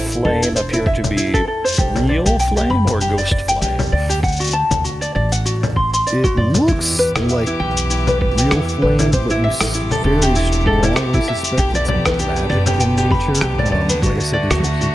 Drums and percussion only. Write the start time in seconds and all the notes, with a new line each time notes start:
0.12 cabasa
0.43 cabasa
0.56 cabasa
0.73 cabasa
0.86 kick
1.04 low conga, cabasa
1.18 cabasa
1.34 kick, cabasa
1.65 cabasa
1.67 cabasa
1.72 cabasa
1.74 cabasa
1.76 kick, cabasa
1.79 cabasa
1.96 low conga, cabasa
2.26 kick, cabasa
2.39 cabasa
2.57 cabasa
2.87 low conga, cabasa
3.01 cabasa
3.18 cabasa
3.31 kick
3.48 cabasa
3.62 cabasa
3.79 low conga, cabasa
3.81 cabasa
3.86 cabasa
3.88 cabasa
3.91 cabasa
4.10 cabasa
4.23 kick, cabasa
4.28 cabasa
4.32 cabasa
4.36 cabasa
4.40 cabasa
4.44 cabasa
4.47 cabasa
4.51 cabasa
4.71 kick, low conga, cabasa
4.85 cabasa
5.02 cabasa
5.32 cabasa
5.46 cabasa
5.63 low conga, cabasa
5.76 kick
5.94 cabasa
6.07 cabasa
6.24 kick, cabasa
6.54 low conga, cabasa
6.68 kick, cabasa
6.85 cabasa
7.16 kick, cross-stick, low conga, cabasa
7.29 cabasa
7.46 cabasa
7.77 cabasa
7.90 cabasa
8.07 low conga, cabasa
8.21 kick
8.38 cabasa
8.51 cross-stick, cabasa
8.68 cabasa
8.99 low conga, cabasa
9.13 kick, cabasa
9.30 cabasa
9.61 cross-stick, cabasa
9.74 cabasa
9.91 low conga, cabasa
10.22 cabasa
10.35 cabasa
10.52 cabasa
10.66 kick
10.83 low conga, cabasa
10.96 cross-stick, cabasa
11.14 kick, cabasa
11.44 cabasa
11.58 kick, cabasa
11.75 cabasa
11.88 low conga
12.05 kick, cross-stick, cabasa
12.19 cabasa
12.36 cabasa
12.66 low conga, cabasa
12.80 cabasa
12.97 cabasa
13.11 kick
13.35 cabasa
13.41 cross-stick
13.59 low conga
13.65 cabasa
13.89 cabasa
14.02 kick, cabasa
14.20 cabasa
14.51 cross-stick, low conga, cabasa
14.64 cabasa
14.81 cabasa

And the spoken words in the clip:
flame appear to be real flame or ghost flame? It looks like real flame, but you very strongly suspect it's magic in nature. Um, like I said, there's no heat